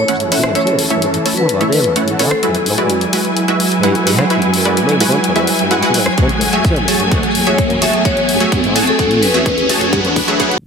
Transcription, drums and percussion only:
0.08 closed hi-hat medium
0.20 closed hi-hat soft
0.32 open hi-hat loud
0.44 cross-stick medium
0.44 closed hi-hat soft
0.55 closed hi-hat medium
0.67 closed hi-hat soft
0.79 open hi-hat loud
0.90 closed hi-hat soft
1.02 closed hi-hat medium
1.14 closed hi-hat soft
1.26 open hi-hat loud
1.37 closed hi-hat soft
1.49 closed hi-hat medium
1.61 closed hi-hat soft
1.72 open hi-hat loud
1.84 closed hi-hat soft
1.96 closed hi-hat medium
2.08 closed hi-hat soft
2.19 open hi-hat loud
2.31 cross-stick medium
2.31 closed hi-hat soft
2.43 closed hi-hat medium
2.55 closed hi-hat soft
2.66 open hi-hat loud
2.78 closed hi-hat soft
2.90 closed hi-hat medium
3.01 closed hi-hat soft
3.13 open hi-hat loud
3.25 closed hi-hat soft
3.37 closed hi-hat medium
3.48 closed hi-hat soft
3.60 open hi-hat loud
3.72 closed hi-hat soft
3.83 closed hi-hat medium
3.95 closed hi-hat soft
4.07 open hi-hat loud
4.19 cross-stick medium
4.19 closed hi-hat soft
4.30 closed hi-hat medium
4.42 closed hi-hat soft
4.54 open hi-hat loud
4.65 closed hi-hat soft
4.77 closed hi-hat medium
4.89 closed hi-hat soft
5.00 open hi-hat loud
5.12 closed hi-hat soft
5.24 closed hi-hat medium
5.36 closed hi-hat soft
5.47 open hi-hat loud
5.59 closed hi-hat soft
5.71 closed hi-hat medium
5.83 closed hi-hat soft
5.94 open hi-hat loud
6.06 cross-stick medium
6.18 kick loud
6.18 closed hi-hat medium
6.29 closed hi-hat soft
6.41 open hi-hat loud
6.53 closed hi-hat soft
6.65 kick loud
6.65 closed hi-hat medium
6.76 closed hi-hat soft
6.88 open hi-hat loud
7.00 closed hi-hat soft
7.12 kick loud
7.12 closed hi-hat medium
7.23 closed hi-hat soft
7.35 open hi-hat loud
7.47 closed hi-hat soft
7.58 kick loud
7.58 closed hi-hat medium
7.70 closed hi-hat soft
7.82 open hi-hat loud
7.93 closed hi-hat soft
8.05 kick loud
8.05 closed hi-hat medium
8.17 closed hi-hat soft
8.29 open hi-hat loud
8.40 closed hi-hat soft
8.52 kick loud
8.52 closed hi-hat medium
8.64 closed hi-hat soft
8.76 open hi-hat loud
8.87 closed hi-hat soft
8.99 kick loud
8.99 closed hi-hat medium
9.11 closed hi-hat soft
9.23 open hi-hat loud
9.34 closed hi-hat soft
9.46 kick loud
9.46 closed hi-hat medium
9.58 closed hi-hat soft
9.69 open hi-hat loud
9.81 closed hi-hat soft
9.93 kick loud
9.93 closed hi-hat medium
10.05 closed hi-hat soft
10.16 kick loud
10.16 open hi-hat loud
10.28 closed hi-hat soft
10.40 kick loud
10.40 closed hi-hat medium
10.51 closed hi-hat soft

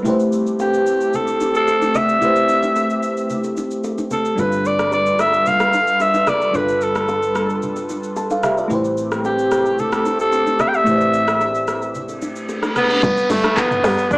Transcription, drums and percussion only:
0.05 low conga medium
0.05 shaker medium
0.20 shaker medium
0.33 shaker medium
0.47 shaker medium
0.60 high bongo medium
0.60 shaker medium
0.74 shaker soft
0.87 shaker loud
1.01 shaker soft
1.14 low conga medium
1.14 shaker medium
1.28 high bongo soft
1.28 shaker medium
1.41 low bongo medium
1.41 shaker medium
1.55 shaker medium
1.68 high bongo medium
1.68 shaker medium
1.82 low bongo medium
1.82 shaker soft
1.95 high bongo medium
1.95 low conga medium
1.95 shaker medium
2.09 shaker soft
2.21 low conga medium
2.21 shaker medium
2.36 shaker medium
2.49 low bongo soft
2.49 shaker medium
2.63 low bongo medium
2.63 shaker medium
2.76 high bongo medium
2.76 shaker medium
2.90 shaker soft
3.03 shaker medium
3.17 shaker soft
3.30 low conga medium
3.30 shaker medium
3.44 high bongo soft
3.44 shaker medium
3.57 low bongo medium
3.57 shaker medium
3.71 shaker medium
3.84 high bongo medium
3.84 shaker medium
3.98 low bongo medium
3.98 shaker medium
4.11 high bongo soft
4.11 low conga medium
4.11 shaker medium
4.25 shaker soft
4.38 low conga medium
4.38 shaker medium
4.52 shaker soft
4.65 shaker medium
4.79 cross-stick medium
4.79 shaker medium
4.92 high bongo medium
4.92 shaker medium
5.06 shaker soft
5.19 cross-stick medium
5.19 shaker medium
5.33 shaker soft
5.46 low conga medium
5.46 shaker medium
5.60 cross-stick medium
5.60 high bongo soft
5.60 shaker medium
5.73 low bongo medium
5.73 shaker medium
5.87 shaker medium
6.00 high bongo medium
6.00 shaker medium
6.14 low bongo medium
6.14 shaker medium
6.27 cross-stick medium
6.27 high bongo soft
6.27 low conga medium
6.27 shaker medium
6.41 shaker soft
6.54 low conga medium
6.54 shaker medium
6.68 shaker medium
6.81 shaker medium
6.96 cross-stick medium
6.96 shaker medium
7.08 high bongo medium
7.08 shaker medium
7.23 shaker soft
7.35 cross-stick medium
7.35 shaker medium
7.50 shaker soft
7.62 low conga medium
7.62 shaker medium
7.76 high bongo soft
7.76 shaker medium
7.89 low bongo medium
7.89 shaker medium
8.03 shaker medium
8.16 high bongo medium
8.16 shaker medium
8.30 low bongo medium
8.30 shaker medium
8.43 cross-stick loud
8.43 high bongo soft
8.43 low conga medium
8.43 shaker medium
8.58 shaker medium
8.70 low conga medium
8.70 shaker medium
8.85 shaker medium
8.98 shaker medium
9.12 cross-stick medium
9.12 shaker medium
9.24 high bongo medium
9.24 shaker medium
9.39 shaker soft
9.52 cross-stick medium
9.52 shaker medium
9.66 shaker soft
9.79 low conga medium
9.79 shaker medium
9.93 cross-stick loud
9.93 high bongo soft
9.93 shaker medium
10.06 low bongo medium
10.06 shaker medium
10.20 shaker medium
10.33 high bongo medium
10.33 shaker medium
10.47 low bongo medium
10.47 shaker medium
10.59 cross-stick medium
10.59 high bongo soft
10.59 low conga medium
10.59 shaker medium
10.74 shaker soft
10.86 low conga medium
10.86 shaker medium
11.01 shaker medium
11.14 shaker medium
11.28 cross-stick loud
11.28 shaker medium
11.41 high bongo medium
11.41 shaker medium
11.55 shaker medium
11.68 cross-stick medium
11.68 shaker medium
11.82 shaker soft
11.95 low conga medium
11.95 shaker medium
12.09 high bongo soft
12.09 shaker medium
12.22 low bongo medium
12.22 shaker medium
12.36 shaker medium
12.49 high bongo medium
12.49 shaker medium
12.63 cross-stick medium
12.63 low bongo medium
12.63 shaker medium
12.76 cross-stick loud
12.76 high bongo soft
12.76 low conga medium
12.76 shaker medium
12.90 shaker soft
13.02 kick loud
13.02 low conga medium
13.02 shaker medium
13.17 shaker medium
13.30 open hi-hat soft
13.30 low bongo soft
13.30 shaker medium
13.44 cross-stick loud
13.44 low bongo medium
13.44 shaker medium
13.57 kick medium
13.57 clap medium
13.57 high bongo medium
13.57 shaker medium
13.71 mid tom loud
13.71 shaker medium
13.84 cross-stick loud
13.84 open hi-hat medium
13.84 shaker loud
13.98 shaker medium
14.11 kick loud
14.11 low conga medium
14.11 shaker medium

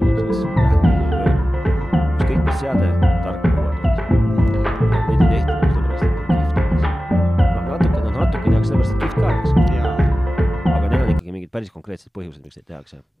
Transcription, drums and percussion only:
0.02 kick medium
0.02 high agogo medium
0.02 shaker medium
0.17 shaker medium
0.29 high tom medium
0.29 low woodblock medium
0.29 shaker medium
0.44 mid tom medium
0.44 high agogo medium
0.56 mid tom medium
0.56 shaker soft
0.70 floor tom medium
0.70 shaker medium
0.84 kick loud
0.84 crash loud
0.84 high agogo medium
0.84 shaker medium
1.11 shaker medium
1.26 finger snap medium
1.26 kick medium
1.26 cross-stick loud
1.26 shaker medium
1.38 low woodblock medium
1.38 shaker medium
1.54 high agogo medium
1.65 finger snap medium
1.65 kick medium
1.65 cross-stick loud
1.65 shaker medium
1.81 high agogo medium
1.81 shaker medium
1.93 shaker medium
2.20 finger snap medium
2.20 kick medium
2.20 cross-stick loud
2.20 high agogo medium
2.20 shaker medium
2.35 shaker medium
2.47 finger snap medium
2.47 cross-stick loud
2.47 clap medium
2.47 low woodblock medium
2.47 shaker medium
2.63 high agogo medium
2.74 shaker soft
2.89 shaker medium
3.02 kick loud
3.02 high agogo medium
3.02 shaker medium
3.29 shaker medium
3.44 finger snap medium
3.44 kick medium
3.44 cross-stick loud
3.44 shaker medium
3.56 low woodblock medium
3.56 shaker medium
3.72 high agogo medium
3.84 kick loud
3.84 shaker medium
3.98 finger snap medium
3.98 cross-stick medium
3.98 high agogo medium
3.98 shaker medium
4.11 kick loud
4.11 shaker medium
4.38 kick loud
4.38 high agogo medium
4.38 shaker medium
4.53 shaker medium
4.65 finger snap medium
4.65 cross-stick loud
4.65 clap loud
4.65 low woodblock medium
4.65 shaker medium
4.81 high agogo medium
4.92 finger snap medium
4.92 cross-stick medium
4.92 shaker medium
5.07 shaker medium
5.20 kick loud
5.20 high agogo medium
5.20 shaker medium
5.47 shaker medium
5.62 finger snap medium
5.62 kick medium
5.62 cross-stick loud
5.62 shaker medium
5.74 low woodblock medium
5.74 shaker medium
5.90 high agogo medium
6.02 finger snap medium
6.02 kick medium
6.02 cross-stick medium
6.02 shaker medium
6.17 high agogo medium
6.17 shaker medium
6.29 shaker medium
6.56 finger snap medium
6.56 kick medium
6.56 cross-stick loud
6.56 high agogo medium
6.56 shaker medium
6.71 shaker medium
6.83 finger snap medium
6.83 cross-stick medium
6.83 clap loud
6.83 low woodblock medium
6.83 shaker medium
6.99 high agogo medium
7.11 shaker soft
7.25 shaker medium
7.38 kick loud
7.38 high agogo medium
7.38 shaker medium
7.65 shaker medium
7.80 finger snap medium
7.80 kick loud
7.80 cross-stick loud
7.80 shaker medium
7.92 low woodblock medium
7.92 shaker medium
8.08 high agogo medium
8.20 kick medium
8.20 shaker medium
8.34 finger snap medium
8.34 cross-stick loud
8.34 high agogo medium
8.34 shaker medium
8.47 kick loud
8.47 shaker medium
8.74 kick medium
8.74 high agogo medium
8.74 shaker medium
8.89 shaker medium
9.02 finger snap medium
9.02 cross-stick medium
9.02 clap loud
9.02 low woodblock medium
9.02 shaker medium
9.17 high agogo medium
9.28 finger snap medium
9.28 cross-stick medium
9.28 shaker soft
9.43 shaker medium
9.56 kick loud
9.56 high agogo medium
9.56 shaker medium
9.84 shaker medium
9.99 finger snap medium
9.99 kick loud
9.99 cross-stick loud
9.99 shaker medium
10.10 low woodblock medium
10.10 shaker medium
10.27 high agogo medium
10.38 finger snap medium
10.38 kick medium
10.38 cross-stick loud
10.38 shaker medium
10.53 high agogo medium
10.53 shaker medium
10.66 shaker medium
10.93 finger snap medium
10.93 kick medium
10.93 cross-stick loud
10.93 high agogo medium
10.93 shaker medium
11.08 shaker medium

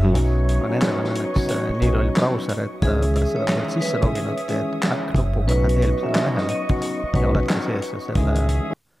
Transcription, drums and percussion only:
0.15 closed hi-hat medium
0.49 closed hi-hat medium
0.81 snare loud
0.81 clap medium
0.81 closed hi-hat medium
1.04 snare soft
1.15 closed hi-hat medium
1.36 kick loud
1.48 closed hi-hat loud
1.82 closed hi-hat medium
2.15 snare loud
2.15 clap medium
2.15 closed hi-hat medium
2.49 closed hi-hat medium
2.82 kick loud
2.82 closed hi-hat medium
3.02 closed hi-hat medium
3.15 closed hi-hat medium
3.47 snare loud
3.47 clap medium
3.47 closed hi-hat medium
3.82 snare soft
3.82 closed hi-hat medium
4.02 kick loud
4.02 closed hi-hat soft
4.15 closed hi-hat loud
4.37 closed hi-hat medium
4.49 closed hi-hat medium
4.82 snare loud
4.82 clap medium
4.82 closed hi-hat medium
5.15 kick loud
5.15 closed hi-hat medium
5.48 closed hi-hat medium
5.69 closed hi-hat medium
5.82 closed hi-hat medium
6.14 snare loud
6.14 clap medium
6.14 closed hi-hat medium
6.37 snare soft
6.48 closed hi-hat medium
6.69 kick loud
6.69 closed hi-hat soft
6.82 closed hi-hat loud
7.14 kick loud
7.14 closed hi-hat medium
7.35 kick loud
7.48 snare loud
7.48 clap medium
7.48 closed hi-hat medium
7.82 closed hi-hat medium
8.15 kick loud
8.15 closed hi-hat medium
8.35 closed hi-hat medium
8.49 closed hi-hat medium

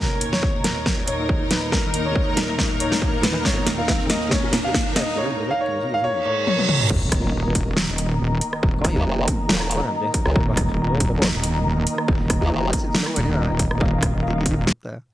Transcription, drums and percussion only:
0.21 closed hi-hat medium
0.33 snare soft
0.43 kick loud
0.64 snare soft
0.64 closed hi-hat medium
0.86 kick medium
0.86 snare soft
1.07 closed hi-hat medium
1.29 kick medium
1.51 snare medium
1.51 closed hi-hat medium
1.72 kick loud
1.72 snare medium
1.94 closed hi-hat medium
2.15 kick loud
2.37 snare medium
2.37 closed hi-hat medium
2.59 kick medium
2.59 snare medium
2.80 closed hi-hat medium
2.92 snare medium
3.02 kick medium
3.23 snare medium
3.23 closed hi-hat medium
3.45 kick loud
3.45 snare medium
3.67 snare medium
3.67 closed hi-hat medium
3.88 kick loud
3.88 snare medium
4.10 snare medium
4.10 closed hi-hat medium
4.31 kick medium
4.31 snare medium
4.53 snare medium
4.53 closed hi-hat medium
4.74 kick medium
4.74 snare medium
4.96 snare medium
4.96 closed hi-hat medium
6.47 high tom medium
6.59 high tom medium
6.69 mid tom medium
6.80 mid tom medium
6.90 kick loud
6.90 crash loud
7.12 kick loud
7.12 cross-stick medium
7.12 closed hi-hat medium
7.55 kick medium
7.55 closed hi-hat medium
7.77 snare loud
7.98 closed hi-hat medium
8.41 closed hi-hat medium
8.53 cross-stick soft
8.63 kick loud
8.84 kick loud
8.84 cross-stick medium
8.84 closed hi-hat medium
9.28 kick medium
9.28 closed hi-hat medium
9.49 snare loud
9.61 cross-stick medium
9.71 closed hi-hat medium
10.14 kick medium
10.14 closed hi-hat medium
10.26 cross-stick soft
10.36 kick loud
10.57 kick loud
10.57 cross-stick medium
10.57 closed hi-hat medium
11.00 kick medium
11.00 closed hi-hat medium
11.22 snare loud
11.43 closed hi-hat medium
11.87 closed hi-hat medium
11.98 cross-stick medium
12.08 kick loud
12.30 kick loud
12.30 cross-stick medium
12.30 closed hi-hat medium
12.73 kick medium
12.73 closed hi-hat medium
12.95 snare loud
13.06 cross-stick medium
13.16 closed hi-hat medium
13.59 kick medium
13.59 closed hi-hat medium
13.71 cross-stick soft
13.81 kick loud
14.02 kick loud
14.02 cross-stick medium
14.02 closed hi-hat medium
14.46 kick medium
14.46 closed hi-hat medium
14.67 snare loud

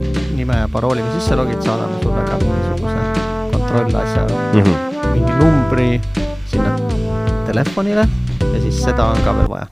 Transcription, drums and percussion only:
0.02 snare soft
0.14 snare loud
0.14 hi-hat pedal soft
0.14 ride medium
0.53 kick loud
0.53 ride medium
0.77 ride soft
0.90 ride medium
1.27 kick medium
1.27 ride medium
1.53 ride soft
1.65 snare loud
1.65 hi-hat pedal medium
1.65 ride medium
1.91 snare soft
2.02 kick medium
2.02 ride medium
2.27 snare soft
2.27 ride soft
2.40 kick loud
2.40 ride medium
2.77 ride soft
3.02 snare soft
3.15 snare loud
3.15 hi-hat pedal soft
3.15 ride medium
3.53 kick loud
3.53 ride medium
3.77 ride soft
3.89 kick medium
3.89 ride medium
4.15 kick medium
4.28 ride medium
4.53 ride soft
4.65 snare loud
4.65 hi-hat pedal medium
4.65 ride medium
4.91 snare soft
5.03 ride medium
5.27 snare soft
5.27 ride soft
5.41 kick medium
5.41 ride medium
5.78 ride medium
6.03 ride soft
6.15 snare loud
6.15 hi-hat pedal medium
6.15 ride medium
6.53 kick loud
6.53 ride medium
6.78 ride soft
6.89 kick medium
6.89 ride medium
7.27 kick medium
7.27 ride medium
7.53 ride soft
7.65 snare loud
7.65 hi-hat pedal medium
7.65 ride medium
7.91 snare soft
8.02 kick medium
8.02 ride medium
8.27 snare soft
8.27 ride soft
8.41 kick loud
8.41 ride medium
8.78 ride medium
9.03 snare soft
9.15 snare loud
9.15 hi-hat pedal soft
9.15 ride medium

